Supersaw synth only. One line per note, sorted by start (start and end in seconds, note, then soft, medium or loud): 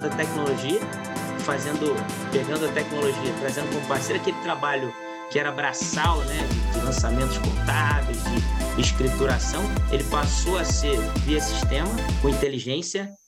0.00 0.16 G3 loud
0.00 0.16 B3 medium
0.00 0.16 E4 medium
0.00 0.16 B4 medium
0.00 0.16 E5 loud
0.23 0.43 G3 medium
0.23 0.43 B3 medium
0.23 0.43 E4 medium
0.23 0.43 B4 medium
0.23 0.43 G5 loud
0.46 0.64 G3 medium
0.46 0.64 C4 medium
0.46 0.64 E4 medium
0.46 0.64 C5 medium
0.46 0.64 E5 medium
0.81 1.13 G3 medium
0.81 1.13 C4 medium
0.81 1.13 E4 medium
0.81 1.13 C5 medium
0.81 1.13 A5 loud
1.16 1.48 G3 medium
1.16 1.48 C4 medium
1.16 1.48 E4 medium
1.16 1.48 C5 medium
1.16 1.48 E5 medium
1.51 1.71 G3 medium
1.51 1.71 C4 medium
1.51 1.71 E4 medium
1.51 1.71 C5 medium
1.51 1.71 E5 medium
1.74 2.02 G3 loud
1.74 2.02 C4 medium
1.74 2.02 E4 medium
1.74 2.02 C5 medium
1.74 2.02 E5 loud
2.09 2.29 G3 medium
2.09 2.29 C4 medium
2.09 2.29 E4 medium
2.09 2.29 C5 medium
2.09 2.29 G5 loud
2.32 2.50 A3 medium
2.32 2.50 C4 medium
2.32 2.50 E4 medium
2.32 2.50 C5 medium
2.32 2.50 E5 medium
2.67 2.99 A3 medium
2.67 2.99 C4 medium
2.67 2.99 E4 medium
2.67 2.99 C5 medium
2.67 2.99 A5 loud
3.02 3.23 A3 medium
3.02 3.23 C4 medium
3.02 3.23 E4 medium
3.02 3.23 C5 medium
3.02 3.23 E5 medium
3.25 3.43 A3 medium
3.25 3.43 C4 medium
3.25 3.43 E4 medium
3.25 3.43 C5 medium
3.25 3.43 E5 medium
3.60 3.92 A3 medium
3.60 3.92 C4 medium
3.60 3.92 E4 medium
3.60 3.92 C5 medium
3.60 3.92 A5 loud
3.95 4.16 A3 medium
3.95 4.16 C4 medium
3.95 4.16 E4 medium
3.95 4.16 C5 medium
3.95 4.16 E5 medium
6.04 6.22 G3 medium
6.04 6.22 B3 medium
6.04 6.22 E4 medium
6.04 6.22 B4 medium
6.04 6.22 E5 medium
6.39 6.71 G3 medium
6.39 6.71 B3 medium
6.39 6.71 E4 medium
6.39 6.71 B4 medium
6.39 6.71 A5 loud
6.74 7.06 G3 medium
6.74 7.06 B3 medium
6.74 7.06 E4 medium
6.74 7.06 B4 medium
6.74 7.06 E5 medium
7.09 7.18 G3 medium
7.09 7.18 B3 medium
7.09 7.18 E4 medium
7.09 7.18 B4 medium
7.09 7.18 E5 loud
7.21 7.38 G3 loud
7.21 7.38 B3 medium
7.21 7.38 E4 medium
7.21 7.38 B4 medium
7.21 7.38 E5 loud
7.56 7.88 G3 medium
7.56 7.88 B3 medium
7.56 7.88 E4 medium
7.56 7.88 B4 medium
7.56 7.88 G5 medium
7.90 8.08 G3 medium
7.90 8.08 C4 medium
7.90 8.08 E4 medium
7.90 8.08 C5 medium
7.90 8.08 E5 medium
8.25 8.57 G3 medium
8.25 8.57 C4 medium
8.25 8.57 E4 medium
8.25 8.57 C5 medium
8.25 8.57 A5 loud
8.60 8.92 G3 medium
8.60 8.92 C4 medium
8.60 8.92 E4 medium
8.60 8.92 C5 medium
8.60 8.92 E5 medium
8.95 9.04 G3 medium
8.95 9.04 C4 medium
8.95 9.04 E4 medium
8.95 9.04 C5 medium
8.95 9.04 E5 medium
9.07 9.24 G3 loud
9.07 9.24 C4 medium
9.07 9.24 E4 medium
9.07 9.24 C5 medium
9.07 9.24 E5 loud
9.41 9.74 G3 medium
9.41 9.74 C4 medium
9.41 9.74 E4 medium
9.41 9.74 C5 medium
9.41 9.74 G5 medium
9.76 9.94 A3 medium
9.76 9.94 C4 medium
9.76 9.94 E4 medium
9.76 9.94 C5 medium
9.76 9.94 E5 medium
10.11 10.43 A3 medium
10.11 10.43 C4 medium
10.11 10.43 E4 medium
10.11 10.43 C5 medium
10.11 10.43 A5 loud
10.46 10.78 A3 medium
10.46 10.78 C4 medium
10.46 10.78 E4 medium
10.46 10.78 C5 medium
10.46 10.78 E5 medium
10.81 10.90 A3 medium
10.81 10.90 C4 medium
10.81 10.90 E4 medium
10.81 10.90 C5 medium
10.81 10.90 E5 medium
10.93 11.10 A3 loud
10.93 11.10 C4 medium
10.93 11.10 E4 medium
10.93 11.10 C5 medium
10.93 11.10 E5 loud
11.28 11.60 A3 medium
11.28 11.60 C4 medium
11.28 11.60 E4 medium
11.28 11.60 C5 medium
11.28 11.60 G5 medium
11.62 11.80 A3 medium
11.62 11.80 C4 medium
11.62 11.80 E4 medium
11.62 11.80 C5 medium
11.62 11.80 E5 medium
11.97 12.29 A3 medium
11.97 12.29 C4 medium
11.97 12.29 E4 medium
11.97 12.29 C5 medium
11.97 12.29 A5 loud
12.32 12.45 A3 medium
12.32 12.45 C4 medium
12.32 12.45 E4 medium
12.32 12.45 C5 medium
12.32 12.45 E5 medium